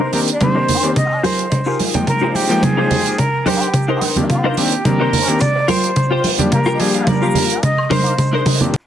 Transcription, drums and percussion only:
0.13 open hi-hat loud
0.13 muted conga soft
0.28 closed hi-hat medium
0.40 kick loud
0.40 closed hi-hat medium
0.40 mid tom medium
0.40 high conga medium
0.68 open hi-hat loud
0.68 low conga medium
0.83 closed hi-hat medium
0.96 kick loud
0.96 closed hi-hat medium
0.96 mid tom soft
1.24 open hi-hat loud
1.24 high conga medium
1.39 closed hi-hat medium
1.52 kick loud
1.52 closed hi-hat medium
1.52 mid tom soft
1.79 open hi-hat loud
1.79 muted conga medium
1.94 closed hi-hat medium
1.94 high conga medium
1.94 low conga medium
2.07 kick loud
2.07 closed hi-hat medium
2.07 mid tom medium
2.35 open hi-hat loud
2.35 muted conga medium
2.50 closed hi-hat medium
2.62 kick loud
2.62 closed hi-hat medium
2.62 mid tom medium
2.62 high conga medium
2.91 open hi-hat loud
2.91 muted conga medium
2.91 low conga medium
3.06 closed hi-hat medium
3.19 kick loud
3.19 closed hi-hat medium
3.19 mid tom medium
3.46 open hi-hat medium
3.46 high conga medium
3.62 closed hi-hat medium
3.74 kick loud
3.74 closed hi-hat medium
3.74 mid tom medium
4.01 open hi-hat loud
4.01 muted conga medium
4.16 closed hi-hat medium
4.16 high conga medium
4.16 low conga medium
4.30 kick loud
4.30 closed hi-hat medium
4.30 mid tom medium
4.57 open hi-hat loud
4.57 muted conga medium
4.72 closed hi-hat medium
4.85 kick loud
4.85 closed hi-hat medium
4.85 mid tom medium
4.85 high conga medium
5.13 open hi-hat loud
5.13 low conga medium
5.27 closed hi-hat medium
5.41 kick loud
5.41 closed hi-hat medium
5.41 mid tom medium
5.68 open hi-hat loud
5.68 high conga loud
5.84 closed hi-hat medium
5.96 kick loud
5.96 closed hi-hat medium
5.96 mid tom medium
6.24 open hi-hat loud
6.24 muted conga medium
6.38 closed hi-hat medium
6.38 high conga medium
6.38 low conga medium
6.52 kick loud
6.52 closed hi-hat medium
6.52 mid tom medium
6.80 open hi-hat loud
6.80 muted conga medium
6.94 closed hi-hat medium
7.07 kick loud
7.07 closed hi-hat medium
7.07 mid tom medium
7.07 high conga medium
7.35 open hi-hat loud
7.35 muted conga medium
7.35 low conga medium
7.50 closed hi-hat medium
7.63 kick loud
7.63 closed hi-hat medium
7.63 mid tom medium
7.78 high woodblock medium
7.90 open hi-hat loud
7.90 mid tom medium
7.90 high conga medium
8.06 closed hi-hat medium
8.18 kick loud
8.18 closed hi-hat medium
8.18 mid tom medium
8.46 open hi-hat loud
8.46 mid tom medium
8.46 muted conga medium
8.61 closed hi-hat medium
8.61 high conga medium
8.61 low conga medium

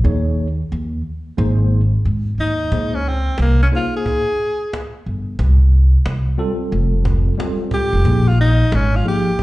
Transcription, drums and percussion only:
2.72 cajon bass loud
3.06 cajon slap soft
3.38 cajon slap medium
3.72 cajon slap soft
4.05 cajon bass medium
4.05 cajon slap medium
4.40 cajon slap soft
4.73 cajon slap medium
5.06 cajon slap soft
5.39 cajon bass medium
5.73 cajon slap soft
6.06 cajon slap loud
6.39 cajon slap soft
6.72 cajon slap soft
7.05 cajon bass medium
7.40 cajon slap loud
7.71 cajon bass medium
8.05 cajon bass loud
8.39 cajon slap soft
8.72 cajon slap loud
9.05 cajon slap soft
9.39 cajon bass medium
9.39 cajon slap soft

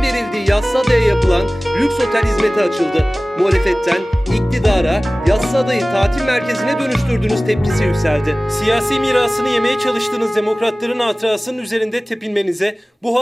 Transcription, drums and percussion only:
0.10 closed hi-hat medium
0.34 cross-stick soft
0.46 kick medium
0.46 closed hi-hat medium
0.84 cross-stick medium
0.84 closed hi-hat medium
1.22 kick medium
1.22 closed hi-hat medium
1.48 closed hi-hat soft
1.61 closed hi-hat medium
2.00 closed hi-hat medium
2.23 kick medium
2.38 cross-stick loud
2.38 closed hi-hat medium
2.76 closed hi-hat medium
2.99 kick medium
3.14 closed hi-hat medium
3.38 cross-stick soft
3.51 kick medium
3.51 closed hi-hat medium
3.88 cross-stick loud
3.88 closed hi-hat medium
4.13 kick medium
4.26 closed hi-hat medium
4.52 closed hi-hat soft
4.65 kick medium
4.65 closed hi-hat medium
5.03 closed hi-hat medium
5.26 kick medium
5.26 closed hi-hat soft
5.42 cross-stick medium
5.42 closed hi-hat medium
5.80 closed hi-hat medium
6.03 kick medium
6.18 closed hi-hat medium
6.42 cross-stick soft
6.55 closed hi-hat medium
6.80 cross-stick soft
6.91 cross-stick medium
6.91 closed hi-hat medium
7.29 closed hi-hat medium

